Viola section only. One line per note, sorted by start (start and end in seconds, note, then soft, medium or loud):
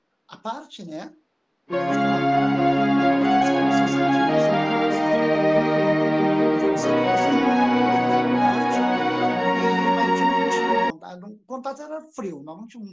1.70 1.91 F3 soft
1.70 1.91 F4 soft
1.91 2.14 G#3 soft
1.91 2.14 C#4 soft
2.14 2.36 F3 soft
2.14 2.36 F4 soft
2.35 2.57 G#3 soft
2.35 2.57 C#4 soft
2.56 2.77 F3 soft
2.56 2.76 F4 soft
2.77 2.99 G#3 soft
2.77 2.99 C#4 soft
2.99 3.21 F3 soft
2.99 3.21 F4 soft
3.20 3.42 G#3 soft
3.20 3.42 C#4 soft
3.42 3.63 F3 soft
3.42 3.62 F4 soft
3.63 3.85 G#3 soft
3.63 3.86 C#4 soft
3.84 4.07 F3 soft
3.84 4.07 F4 soft
4.06 4.28 G#3 soft
4.06 4.28 C#4 soft
4.27 4.48 A#3 soft
4.51 4.72 G3 soft
4.71 4.92 A#3 soft
4.91 5.13 G3 soft
5.13 5.33 A#3 soft
5.35 5.57 G3 soft
5.56 5.77 A#3 soft
5.77 5.98 G3 soft
5.97 6.18 A#3 soft
6.18 6.40 G3 soft
6.40 6.62 A#3 soft
6.61 6.83 G3 soft
6.83 7.03 D#3 soft
6.83 7.03 C#4 soft
7.05 7.26 F#3 soft
7.05 7.26 B3 soft
7.26 7.47 D#3 soft
7.26 7.47 C#4 soft
7.47 7.69 F#3 soft
7.47 7.68 B3 soft
7.68 7.88 D#3 soft
7.68 7.88 C#4 soft
7.88 8.10 F#3 soft
7.88 8.10 B3 soft
8.11 8.32 D#3 soft
8.11 8.32 C#4 soft
8.32 8.54 F#3 soft
8.32 8.54 B3 soft
8.55 8.74 D#3 soft
8.55 8.74 C#4 soft
8.76 8.97 F#3 soft
8.76 8.97 B3 soft
8.97 9.18 D#3 soft
8.97 9.18 C#4 soft
9.18 9.40 F#3 soft
9.18 9.40 B3 soft
9.40 9.59 A#3 soft
9.40 9.60 C#4 soft
9.60 9.83 F#3 soft
9.60 9.82 A#3 soft
9.83 10.03 A#3 soft
9.83 10.05 C#4 soft
10.04 10.27 F#3 soft
10.04 10.23 A#3 soft
10.25 10.45 A#3 soft
10.25 10.46 C#4 soft
10.46 10.69 F#3 soft
10.46 10.67 A#3 soft
10.68 10.87 A#3 soft
10.68 10.90 C#4 soft